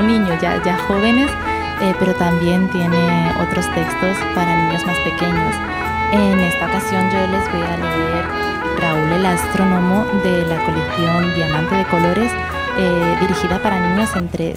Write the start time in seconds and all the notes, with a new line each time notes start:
Already playing: E4
0.00 E2
0.06 bodhran
0.15 B2
0.30 E3 F#4, bodhran
0.45 G#3 G#4, bodhran
0.59 A4 B4
0.64 E3
0.78 G#3 B4, bodhran
0.93 A2 C#5 D#5, bodhran
1.13 E3
1.25 G#4 D#5, bodhran
1.30 C#4
1.42 E4 A4 B4, bodhran
1.60 C#4 G#4
1.77 E4 A4, bodhran
1.93 B2 B4, bodhran
2.02 bodhran
2.11 F#3
2.26 B3, bodhran
2.42 D#4, bodhran
2.59 B3
2.75 D#4, bodhran
2.87 B2 B4 C#5
3.07 F#3 B3 D#4 A4
3.19 A4
3.24 F#3 B3 D#4 G#4
3.41 F#2 A4
3.56 F#3 B3 D#4 G#4
3.72 F#3 B3 D#4 F#4
3.88 C#3 E4
4.05 A3 C#4 E4
4.17 B4
4.21 A3 C#4 E4 G#4
4.38 C#3 A4
4.53 A3 C#4 E4
4.70 A3 C#4 E4 C#5
4.84 C#3 C#5 D#5
5.03 G#3 C#4 E4
5.18 G#3 C#4 E4 G#4
5.32 G#2 B4
5.36 A4
5.51 G#3 C#4 E4 G#4
5.64 G#3 F#4 B4
5.69 C#4 E4 F#4
5.81 A2 A4 B4
5.99 A3 B3 C#4
6.17 A3 B3 C#4 B4
6.33 E2 C#5
6.50 A3 B3 C#4
6.66 A3 B3 C#4 A4
6.77 B4
6.82 A2 A4, bodhran
6.91 bodhran
6.99 E3 A3 C#4
7.15 E3 A3 C#4 G#4, bodhran
7.31 E2 A4, bodhran
7.46 E3 A3 C#4 G#4 B4
7.62 E3 A3 C#4 F#4 B4, bodhran
7.80 E2 E4, bodhran
7.89 bodhran
7.95 F#3 G#3 E4
8.12 F#3 G#3 E4 F#4, bodhran
8.26 B1 G#4 B4, bodhran
8.45 F#3 G#3 E4
8.61 F#3 G#3 E4 B4, bodhran
8.76 A2 C#5 D#5, bodhran
8.86 bodhran
8.91 E3 A3 C#4 A4 D#5
8.96 A4
9.10 E3 A3 C#4 G#4, bodhran
9.22 B4
9.26 E2 A4, bodhran
9.39 E3 B4
9.43 A3 C#4 G#4
9.59 E3 A3 C#4 A4, bodhran
9.76 B2 B4, bodhran
9.92 F#3 B3 D#4
10.08 F#3 B3 D#4, bodhran
10.25 F#2, bodhran
10.41 F#3 B3 D#4
10.57 F#3 B3 D#4 A4, bodhran
10.74 E2 B4, bodhran
10.82 bodhran
10.90 B2 D#5, bodhran
11.07 E3 E5
11.19 F#3 C#5 F#5, bodhran
11.31 bodhran
11.40 E3, bodhran
11.51 B4 D#5
11.55 B3 B4, bodhran
11.68 A4 C#5
11.72 F#2, bodhran
11.80 bodhran
11.85 C#3 A4 B4, bodhran
12.04 F#3 G#4
12.20 A3 F#4, bodhran
12.29 bodhran
12.37 F#3, bodhran
12.50 C#4 C#5 D#5, bodhran
12.54 C#5
12.68 E2 B4, bodhran
12.78 bodhran
12.85 B2, bodhran
13.01 D3 A4
13.17 G#3 G#4, bodhran
13.28 bodhran
13.32 D3 G#4 B4, bodhran
13.50 B3 B4, bodhran
13.66 A2 A4, bodhran
13.76 bodhran
13.84 E3, bodhran
13.98 C#4 C#5 D#5, bodhran
14.14 E5 F#5, bodhran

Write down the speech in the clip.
niños, ya, ya jóvenes, eh, pero también tiene otros textos para niños más pequeños. En esta ocasión yo les voy a leer Raúl el Astrónomo de la colección Diamante de Colores, eh, dirigida para niños entre